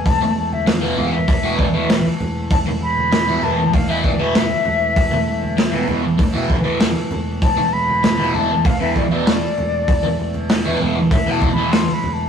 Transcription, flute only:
\new Staff \with { instrumentName = "Flute" } { \time 4/4 \tempo 4 = 98 a''8 a''16 e''16 f''8 f''16 e''8. d''16 e''8 r8. | a''8 b''4 a''8 f''16 e''16 d''16 e''4~ e''16~ | e''4~ e''16 r2 r8. | a''8 b''4 a''8 f''16 e''16 d''16 d''4~ d''16~ |
d''4~ d''16 r8. \tuplet 3/2 { e''8 a''8 b''8 c'''8 b''8 a''8 } | }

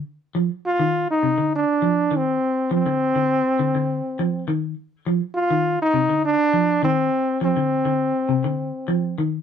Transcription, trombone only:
\new Staff \with { instrumentName = "Trombone" } { \time 4/4 \key c \minor \tempo 4 = 102 r4 f'8. ees'8. d'4 c'8~ | c'8 c'2. r8 | r4 f'8. ees'8. d'4 c'8~ | c'8 c'2. r8 | }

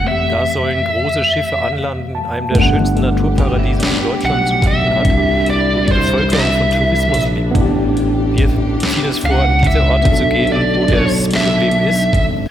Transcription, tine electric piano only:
\new Staff \with { instrumentName = "Tine electric piano" } { \time 6/8 \key g \lydian \tempo 4. = 48 << { r2 f''8 a''8 | r2. | r2. | r2. |
r2. | } \\ { <f, e a c' g'>2. | <a b d' fis''>2. | <c' d' e' fis' g'>2. | <b d' e' g'>2. |
<b d' fis' a'>2. | } >> }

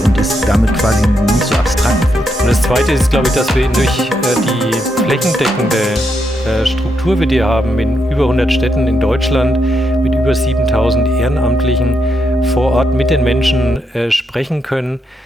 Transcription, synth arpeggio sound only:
\new Staff \with { instrumentName = "Synth arpeggio sound" } { \time 4/4 \key c \minor \tempo 4 = 122 c'16 c'16 aes'16 c'16 c'16 g'16 c''16 g'16 c'16 g16 aes'16 ees'16 c'16 c'16 aes'16 c'16 | c'16 g'16 c''16 g'16 c'16 g16 aes'16 ees'16 c'16 c'16 aes'16 c'16 c'16 g'16 c''16 g'16 | c'16 g16 aes'16 ees'16 c'16 c'16 aes'16 c'16 c'16 g'16 c''16 c'16 g16 g'16 c'16 c''16 | r1 |
r1 | r1 | r1 | }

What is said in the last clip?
und es damit quasi nicht so abstrakt wird. Und das Zweite ist, glaube ich, dass wir durch äh, die flächendeckende äh, Struktur, die wir haben in über 100 Städten in Deutschland mit über 7000 Ehrenamtlichen vor Ort mit den Menschen äh, sprechen können,